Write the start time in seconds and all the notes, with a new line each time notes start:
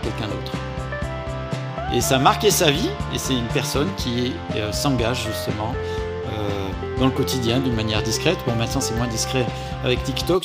0.03 C2 C3 E3 G3 C4 D4 E4 G4 C5 D5 E5, kick, open hi-hat, shaker
0.28 C2 D4 E4 G4 C5, open hi-hat, shaker
0.43 C5
0.52 C2 C3 E3 G3 C4 D4 E4 G4, snare, open hi-hat, shaker
0.77 C2 G3 C4 D4 E4 G4, kick, open hi-hat, shaker
0.92 D5
1.01 C2 G3 D4 E4 G4 E5, kick, open hi-hat, shaker
1.27 C2 G3 C4 D4 E4 G4, kick, open hi-hat, shaker
1.51 C3 E3 G3 C4 D4 E4 G4, snare, open hi-hat, shaker
1.77 C#2 D4 E4 G4 G5, open hi-hat
1.89 kick
2.00 D2 D3 F3 A3 D4 E4 F4 A4 D5 F5, kick, open hi-hat, shaker
2.26 D2 D4 E4 A4, open hi-hat, shaker
2.50 D2 D3 F3 A3 D4 E4 F4 A4, snare, open hi-hat, shaker
2.75 D2 A3 D4 E4 F4 A4, kick, open hi-hat, shaker
3.00 D2 F3 D4 E4 A4, kick, shaker
3.13 kick
3.24 D2 A3 D4 E4 F4 A4, kick, shaker
3.37 kick
3.49 D3 F3 A3 D4 E4 F4 A4, kick, shaker
3.63 snare
3.74 G2 D4 E4 A4, kick, shaker
3.88 snare
3.99 F1 D3 F3 C4 D4 F4 A4 C5, kick, crash
4.24 C4 D4 A4, open hi-hat
4.48 F1 F3 C4 D4 A4 D#5, snare, open hi-hat
4.74 C2 C4 D4 A4, kick, open hi-hat
4.98 F1 F3 C4 D4 A4, kick, open hi-hat
5.23 C4 D4 A4 D#5, open hi-hat
5.48 F1 F3 C4 D4 A4 C5, snare, open hi-hat
5.73 F1 F3 C4 D4 A4, kick, open hi-hat
5.97 F1 F3 C4 D4 A4, kick, open hi-hat
6.22 F1 C4 D4 A4, open hi-hat
6.47 F1 F3 C4 D4 A4, snare, open hi-hat
6.72 F1 C4 D4 A4, kick, open hi-hat
6.83 G4
6.97 F1 F3 C4 D4 A4, kick, open hi-hat
7.16 A4
7.22 F2 C4 D4 A4, open hi-hat
7.32 G4
7.46 F1 F3 C4 D4 F4 A4, snare, open hi-hat
7.65 A4
7.72 F1 F3 C4 D4 A4, kick, open hi-hat
7.81 C5
7.96 C2 C3 F3 C4 F4 G4 A4 C5, kick, open hi-hat
8.15 G4
8.21 G3 C4 F4 G4, open hi-hat
8.31 C5
8.46 C2 F3 C4 F4 G4 D5, snare, open hi-hat
8.65 C5
8.71 G1 G3 C4 F4 G4, kick, open hi-hat
8.82 A4
8.96 C2 C3 F3 C4 F4 G4 D5, kick, open hi-hat
9.14 C5
9.22 C4 F4 G4, open hi-hat
9.47 C2 F3 C4 F4 G4, snare, open hi-hat
9.71 C2 F3 C4 F4 G4, kick, open hi-hat
9.96 C2 C3 F3 C4 F4 G4, kick, open hi-hat
10.21 C2 G3 C4 F4 G4, kick, open hi-hat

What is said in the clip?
quelqu'un d'autre. Et ça a marqué sa vie, et c'est une personne qui euh, s'engage justement euh, dans le quotidien d'une manière discrète. Bon, maintenant c'est moins discret avec TikTok,